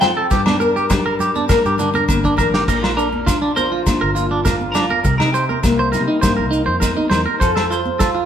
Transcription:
Already playing: steel-string acoustic guitar C4 F4 A4
0.01 steel-string acoustic guitar F3, clean electric guitar C4 G5, snare, low conga, low agogo, maracas
0.17 clean electric guitar A4
0.31 steel-string acoustic guitar G2 D4, fingered electric bass G2, clean electric guitar G4, kick, snare, maracas
0.46 clean electric guitar D4, snare, high conga, low agogo
0.60 clean electric guitar A#4, steel-string acoustic guitar A#4, high conga, maracas
0.76 clean electric guitar G4, maracas
0.90 steel-string acoustic guitar G3 D4, fingered electric bass G3, kick, snare, low conga, low agogo, maracas
1.06 clean electric guitar A#4
1.19 fingered electric bass G2, clean electric guitar G4, low conga, maracas
1.35 clean electric guitar D4, high conga, maracas
1.49 fingered electric bass A#2, clean electric guitar A#4, steel-string acoustic guitar A#4, kick, snare, low agogo, maracas
1.65 fingered electric bass G2, clean electric guitar G4, maracas
1.78 steel-string acoustic guitar D3 D4, clean electric guitar D4, low conga, maracas
1.94 clean electric guitar A#4, high conga, maracas
2.08 fingered electric bass G1, steel-string acoustic guitar A#3, kick, high conga, low agogo, maracas
2.24 clean electric guitar D4, kick, maracas
2.37 fingered electric bass A1, clean electric guitar A#4, steel-string acoustic guitar A#4, kick, low conga, low agogo, maracas
2.54 clean electric guitar G4, snare, maracas
2.68 fingered electric bass A#1, steel-string acoustic guitar A#2, clean electric guitar A#4, kick, snare, crash, maracas
2.83 clean electric guitar F4, snare, low agogo
2.97 clean electric guitar D4 A#4, maracas
3.13 high conga
3.27 steel-string acoustic guitar D4, clean electric guitar F4, kick, snare, low agogo, maracas
3.42 clean electric guitar D4
3.56 steel-string acoustic guitar F3 F4, clean electric guitar A#4 C5, high conga, maracas
3.72 clean electric guitar F4
3.86 fingered electric bass A#2, steel-string acoustic guitar D4, kick, snare, low agogo, maracas
4.01 fingered electric bass G1, clean electric guitar A#4
4.15 steel-string acoustic guitar A#2, clean electric guitar F4, maracas
4.31 clean electric guitar D4
4.45 steel-string acoustic guitar F4, clean electric guitar A#4, kick, snare, high conga, low agogo, maracas
4.61 high conga
4.72 clean electric guitar D4 A#4, steel-string acoustic guitar F4, snare, low conga, low agogo, maracas
4.90 clean electric guitar A#4, high conga
5.04 fingered electric bass C2, steel-string acoustic guitar C3, clean electric guitar A#4, kick, maracas
5.18 fingered electric bass C3, clean electric guitar D#4 A#4, snare, low agogo
5.32 clean electric guitar G4 C5, maracas
5.49 clean electric guitar A#4, high conga
5.63 fingered electric bass C2, steel-string acoustic guitar A#3, kick, snare, low agogo, maracas
5.79 clean electric guitar C5
5.92 fingered electric bass C3, steel-string acoustic guitar G3 D#4, clean electric guitar A#4, snare, low conga, maracas
6.08 clean electric guitar D#4
6.21 fingered electric bass G2, steel-string acoustic guitar A#3, clean electric guitar C5, kick, snare, low agogo, maracas
6.37 fingered electric bass C2, clean electric guitar A#4
6.51 clean electric guitar D#4, maracas
6.66 fingered electric bass F2, clean electric guitar C5
6.80 steel-string acoustic guitar D#4, clean electric guitar A#4, kick, snare, high conga, low agogo, maracas
6.97 clean electric guitar D#4, high conga
7.10 fingered electric bass E2, steel-string acoustic guitar A#4, clean electric guitar C5, snare, low conga, low agogo, maracas
7.26 clean electric guitar A#4, high conga
7.40 fingered electric bass F2, steel-string acoustic guitar F3, clean electric guitar A4 C5, kick, snare, maracas
7.55 clean electric guitar A4, snare, low agogo
7.70 clean electric guitar F4 C5, maracas
7.85 high conga
7.99 steel-string acoustic guitar F4, clean electric guitar A4, kick, snare, low agogo, maracas
8.15 clean electric guitar F4

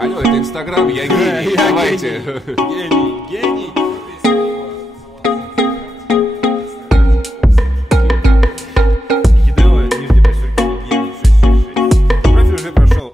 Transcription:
0.25 synth pluck A#3 C#4 F#4
0.77 synth pluck A#3 C#4 F#4
1.10 synth pluck A#3 C#4 F#4
1.58 synth pluck C#4 D#4 F#4
2.58 synth pluck C#4 D#4 F#4
2.91 synth pluck C#4 D#4 F#4
3.43 synth pluck C#4 D#4 F#4
3.76 synth pluck C#4 D#4 F#4
4.25 synth pluck A#3 C4 G#4
5.25 synth pluck A#3 C4 G#4
5.58 synth pluck A#3 C4 G#4
6.10 synth pluck A#3 C4 G#4
6.43 synth pluck A#3 C4 G#4
6.91 808-style bass A#1, synth pluck C4 C#4 A#4, kick
7.25 closed hi-hat
7.43 808-style bass C2, kick
7.58 cross-stick
7.91 808-style bass A#1, synth pluck C4 C#4 A#4, closed hi-hat
8.10 cross-stick
8.24 synth pluck C4 C#4 A#4, kick
8.43 cross-stick
8.58 closed hi-hat
8.76 synth pluck C4 C#4 A#4, kick, cross-stick
9.10 synth pluck C4 C#4 A#4
9.24 808-style bass A#1, kick, closed hi-hat
9.58 808-style bass F#1, synth pluck A#3 C#4 F#4, kick
9.91 cross-stick, closed hi-hat
10.10 808-style bass G#1, kick
10.25 cross-stick
10.58 808-style bass F#1, synth pluck A#3 C#4 F#4, cross-stick, closed hi-hat
10.91 synth pluck A#3 C#4 F#4
11.24 kick, closed hi-hat
11.43 synth pluck A#3 C#4 F#4, kick
11.76 synth pluck A#3 C#4 F#4
11.91 808-style bass F#1, closed hi-hat
12.10 cross-stick
12.24 808-style bass D#2, synth pluck C#4 D#4 F#4, kick
12.58 closed hi-hat
12.77 808-style bass F2, kick
12.91 cross-stick

